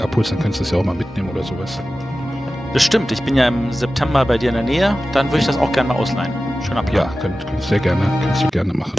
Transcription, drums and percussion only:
0.02 taiko mid
0.54 taiko
1.24 taiko
1.41 taiko mid
1.77 taiko mid
1.94 taiko
2.11 taiko mid
2.46 taiko mid
2.64 taiko
2.81 taiko mid
3.34 taiko
4.03 taiko
4.21 taiko mid
4.56 taiko mid
4.73 taiko
4.90 taiko mid
5.25 taiko mid
5.42 taiko
5.60 taiko mid
6.12 taiko high
6.29 taiko high
6.47 taiko high
6.64 taiko low
6.82 taiko
6.99 taiko mid
7.34 taiko mid
7.51 taiko
7.69 taiko mid
8.04 taiko mid
8.22 taiko
8.39 taiko mid

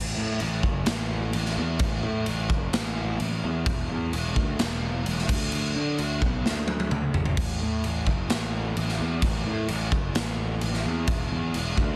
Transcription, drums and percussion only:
0.40 crash
0.63 kick
0.86 snare, crash
1.33 crash
1.46 snare
1.79 kick, crash
2.26 crash
2.50 kick
2.73 snare, crash
3.20 crash
3.66 kick, crash
4.13 crash
4.36 kick
4.59 snare, crash
5.06 crash
5.18 snare
5.29 kick, crash
5.52 crash
5.98 crash
6.22 kick
6.46 snare
6.68 high tom
6.80 high tom
6.91 mid tom
7.14 floor tom
7.25 floor tom
7.37 kick, crash
7.84 crash
8.07 kick
8.30 snare, crash
8.77 crash
8.88 snare
9.22 kick, crash
9.68 crash
9.92 kick
10.15 snare, crash
10.61 crash
10.73 snare
11.07 kick, crash
11.54 crash
11.77 kick

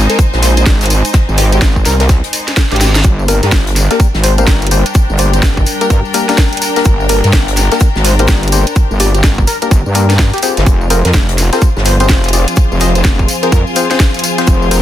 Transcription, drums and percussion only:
0.09 snare, closed hi-hat, tambourine
0.19 kick, closed hi-hat, tambourine, shaker
0.33 snare, tambourine
0.43 snare, open hi-hat, tambourine, shaker
0.57 closed hi-hat, tambourine
0.66 kick, snare, closed hi-hat, tambourine, shaker
0.81 snare, closed hi-hat, tambourine, shaker
0.86 closed hi-hat
0.90 open hi-hat, tambourine
1.05 closed hi-hat, tambourine, shaker
1.13 kick, snare, closed hi-hat, tambourine, shaker
1.29 tambourine
1.38 open hi-hat, tambourine, shaker
1.52 closed hi-hat, tambourine
1.61 kick, snare, closed hi-hat, tambourine, shaker
1.76 kick, tambourine
1.85 snare, open hi-hat, tambourine, shaker
2.00 snare, closed hi-hat, tambourine
2.09 kick, snare, closed hi-hat, tambourine, shaker
2.24 closed hi-hat, tambourine
2.33 open hi-hat, tambourine, shaker
2.48 snare, closed hi-hat, tambourine
2.56 kick, snare, closed hi-hat, tambourine, shaker
2.72 snare, closed hi-hat, tambourine
2.76 closed hi-hat
2.81 snare, open hi-hat, tambourine, shaker
2.95 snare, closed hi-hat, tambourine, shaker
3.04 kick, closed hi-hat, tambourine, shaker
3.19 tambourine
3.28 open hi-hat, tambourine, shaker
3.42 snare, closed hi-hat, tambourine
3.52 kick, snare, closed hi-hat, tambourine, shaker
3.67 closed hi-hat, tambourine
3.76 snare, open hi-hat, tambourine, shaker
3.90 snare, closed hi-hat, tambourine
4.00 kick, closed hi-hat, tambourine, shaker
4.14 snare, tambourine
4.24 open hi-hat, tambourine, shaker
4.38 closed hi-hat, tambourine
4.47 kick, snare, closed hi-hat, tambourine, shaker
4.62 snare, closed hi-hat, tambourine
4.67 closed hi-hat
4.71 open hi-hat, tambourine, shaker
4.86 closed hi-hat, tambourine
4.95 kick, closed hi-hat, tambourine, shaker
5.10 tambourine
5.18 open hi-hat, tambourine, shaker
5.33 closed hi-hat, tambourine
5.43 kick, snare, closed hi-hat, tambourine, shaker
5.57 kick, tambourine
5.66 open hi-hat, tambourine, shaker
5.81 closed hi-hat, tambourine
5.90 kick, closed hi-hat, tambourine, shaker
6.05 tambourine
6.14 open hi-hat, tambourine, shaker
6.29 snare, closed hi-hat, tambourine
6.37 kick, snare, closed hi-hat, tambourine, shaker
6.53 snare, closed hi-hat, tambourine
6.57 closed hi-hat
6.62 open hi-hat, tambourine, shaker
6.76 snare, closed hi-hat, tambourine
6.85 kick, closed hi-hat, tambourine, shaker
7.00 tambourine
7.09 open hi-hat, tambourine, shaker
7.23 snare, closed hi-hat, tambourine
7.33 kick, snare, closed hi-hat, tambourine, shaker
7.48 closed hi-hat, tambourine
7.57 snare, open hi-hat, tambourine, shaker
7.72 snare, closed hi-hat, tambourine
7.80 kick, closed hi-hat, tambourine, shaker
7.96 snare, tambourine
8.05 open hi-hat, tambourine, shaker
8.19 closed hi-hat, tambourine
8.28 kick, snare, closed hi-hat, tambourine, shaker
8.43 snare, closed hi-hat, tambourine
8.48 closed hi-hat
8.52 open hi-hat, tambourine, shaker
8.67 closed hi-hat, tambourine
8.76 kick, closed hi-hat, tambourine, shaker
8.91 tambourine
9.00 open hi-hat, tambourine, shaker
9.15 closed hi-hat, tambourine
9.23 kick, snare, closed hi-hat, tambourine, shaker
9.38 kick, tambourine
9.47 open hi-hat, tambourine, shaker
9.62 closed hi-hat, tambourine
9.71 kick, closed hi-hat, tambourine, shaker
9.86 tambourine
9.95 open hi-hat, tambourine, shaker
10.10 snare, closed hi-hat, tambourine
10.19 kick, snare, closed hi-hat, tambourine, shaker
10.33 snare, closed hi-hat, tambourine
10.38 closed hi-hat
10.42 open hi-hat, tambourine, shaker
10.57 snare, closed hi-hat, tambourine
10.66 kick, closed hi-hat, tambourine, shaker
10.81 tambourine
10.90 open hi-hat, tambourine, shaker
11.05 snare, closed hi-hat, tambourine
11.14 kick, snare, closed hi-hat, tambourine, shaker
11.29 closed hi-hat, tambourine
11.38 snare, open hi-hat, tambourine, shaker
11.52 snare, closed hi-hat, tambourine
11.62 kick, closed hi-hat, tambourine, shaker
11.77 snare, tambourine
11.85 open hi-hat, tambourine, shaker
12.00 closed hi-hat, tambourine
12.09 kick, snare, closed hi-hat, tambourine, shaker
12.24 snare, closed hi-hat, tambourine
12.29 closed hi-hat
12.33 open hi-hat, tambourine, shaker
12.48 closed hi-hat, tambourine
12.57 kick, closed hi-hat, tambourine, shaker
12.72 tambourine
12.80 open hi-hat, tambourine, shaker
12.95 closed hi-hat, tambourine
13.04 kick, snare, closed hi-hat, tambourine, shaker
13.19 kick, tambourine
13.28 open hi-hat, tambourine, shaker
13.43 closed hi-hat, tambourine
13.52 kick, closed hi-hat, tambourine, shaker
13.67 tambourine
13.76 open hi-hat, tambourine, shaker
13.91 snare, closed hi-hat, tambourine
14.00 kick, snare, closed hi-hat, tambourine, shaker
14.14 snare, closed hi-hat, tambourine
14.19 closed hi-hat
14.24 open hi-hat, tambourine, shaker
14.38 snare, closed hi-hat, tambourine
14.47 kick, closed hi-hat, tambourine, shaker
14.62 tambourine
14.71 open hi-hat, tambourine, shaker

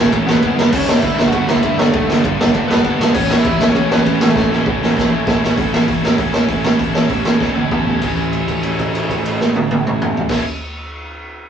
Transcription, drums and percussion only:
0.05 kick
0.13 kick, ride
0.28 snare
0.35 kick
0.42 kick, ride
0.59 snare
0.72 kick, crash
0.89 snare
1.02 kick, ride
1.19 snare
1.26 kick
1.32 kick, ride
1.48 snare
1.56 kick
1.63 kick, ride
1.79 snare
1.93 kick, ride
2.10 snare
2.24 kick, ride
2.41 snare
2.47 kick
2.55 kick, ride
2.71 snare
2.77 kick
2.84 kick, ride
3.01 snare
3.14 kick, crash
3.31 snare
3.45 kick, ride
3.61 snare
3.68 kick
3.75 kick, ride
3.92 snare
3.98 kick
4.06 kick, ride
4.21 snare
4.36 kick, snare
4.52 snare
4.66 kick
4.83 snare
4.97 kick, snare
5.27 kick, snare
5.43 snare
5.57 kick, open hi-hat
5.74 snare
5.88 kick, open hi-hat
6.05 snare
6.18 kick, open hi-hat
6.34 snare
6.48 kick, open hi-hat
6.64 snare
6.79 kick, open hi-hat
6.95 snare
7.09 kick, open hi-hat
7.25 snare
7.40 kick, snare
7.56 high tom
7.71 kick, mid tom
7.86 floor tom
8.02 kick, crash
8.17 kick, crash
8.33 crash
8.48 kick, crash
8.63 crash
8.79 kick, crash
8.95 crash
9.10 kick, crash
9.25 crash
9.40 snare
9.56 high tom
9.71 high tom
9.87 mid tom
10.02 mid tom
10.17 floor tom
10.29 kick, snare, crash

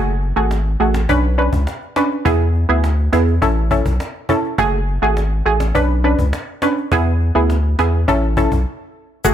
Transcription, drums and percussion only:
0.07 cajon slap
0.22 cajon slap
0.36 cajon slap
0.51 cajon slap
0.65 cajon slap
0.80 cajon slap
0.94 cajon slap
1.09 cajon bass
1.24 cajon slap
1.38 cajon slap
1.53 cajon bass
1.67 cajon slap
1.82 cajon slap
1.96 cajon slap
2.11 cajon slap
2.25 cajon bass
2.40 cajon slap
2.54 cajon slap
2.69 cajon slap
2.84 cajon slap
2.98 cajon slap
3.13 cajon slap
3.27 cajon slap
3.42 cajon bass
3.57 cajon slap
3.71 cajon bass
3.86 cajon bass
4.00 cajon slap
4.15 cajon slap
4.29 cajon bass
4.44 cajon slap
4.58 cajon bass
4.73 cajon slap
4.87 cajon slap
5.02 cajon slap
5.17 cajon slap
5.31 cajon slap
5.46 cajon slap
5.60 cajon slap
5.75 cajon bass
5.90 cajon slap
6.04 cajon slap
6.19 cajon bass
6.33 cajon slap
6.48 cajon slap
6.62 cajon slap
6.77 cajon slap
6.92 cajon bass
7.06 cajon slap
7.20 cajon slap
7.35 cajon slap
7.50 cajon slap
7.64 cajon slap
7.79 cajon slap
7.94 cajon slap
8.08 cajon bass
8.23 cajon slap
8.37 cajon bass
8.52 cajon bass
9.25 cajon bass, shaker

